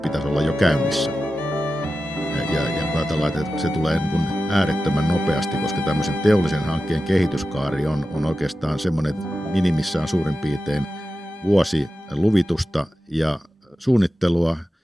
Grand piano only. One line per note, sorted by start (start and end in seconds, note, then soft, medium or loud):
0.04 0.32 C#2 medium
0.33 0.59 A3 soft
0.33 0.59 E4 soft
0.33 0.60 G4 soft
0.61 0.88 A3 soft
0.61 0.88 E4 soft
0.61 0.88 G4 soft
0.90 1.18 A3 soft
0.90 1.18 E4 soft
0.90 1.18 G4 medium
1.20 1.48 A3 soft
1.20 1.48 E4 soft
1.20 1.49 G4 soft
1.51 1.80 A3 soft
1.51 1.80 E4 soft
1.51 1.80 G4 soft
1.83 2.14 D2 medium
2.16 2.45 B3 soft
2.16 2.45 D4 soft
2.16 2.45 G4 soft
2.47 2.78 B3 soft
2.47 2.78 D4 soft
2.47 2.78 G4 soft
2.81 3.15 D2 medium
3.16 3.49 C4 soft
3.16 3.49 D4 soft
3.16 3.49 A4 soft
3.52 3.86 C4 soft
3.52 3.87 D4 soft
3.52 3.87 A4 soft
3.91 4.28 G2 medium
4.30 4.65 B3 soft
4.30 4.65 D4 soft
4.30 4.65 G4 soft
4.69 5.06 B3 soft
4.69 5.06 D4 soft
4.69 5.06 G4 soft
5.11 5.48 B3 soft
5.11 5.48 D4 soft
5.11 5.49 G4 soft
5.53 5.90 B3 soft
5.53 5.91 D4 soft
5.53 5.91 G4 soft
5.96 6.33 B3 soft
5.96 6.33 D4 soft
5.96 6.33 G4 soft
6.38 6.78 D2 soft
6.80 7.18 B3 soft
6.80 7.19 D4 soft
6.80 7.19 G4 soft
7.22 7.63 B3 soft
7.22 7.63 D4 soft
7.22 7.64 G4 soft
7.67 8.10 B3 soft
7.67 8.10 D4 soft
7.67 8.11 G4 soft
8.14 8.60 B3 soft
8.14 8.60 D4 soft
8.14 8.60 G4 soft
8.64 9.07 B3 soft
8.64 9.07 D4 soft
8.64 9.07 G4 soft
9.10 12.48 G2 soft
9.17 12.55 G3 soft
9.25 12.63 B3 soft
9.32 12.70 D4 soft
9.38 12.76 G4 soft
9.45 12.83 D5 soft